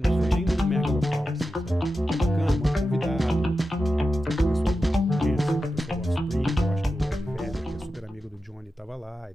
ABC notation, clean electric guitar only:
X:1
M:4/4
L:1/16
Q:"Swing 16ths" 1/4=110
K:Dm
V:1 name="Clean electric guitar" clef=bass
E,2 F,2 G,2 D,2 z D,2 F,2 E,2 D, | F,2 D,2 G,2 F,2 E, E,2 F,2 D,2 D, | E,2 F,2 G,2 D,2 E, D,2 F,2 E,2 D, | F,2 D,2 G,2 F,2 E, E,2 F,2 D,2 D, |]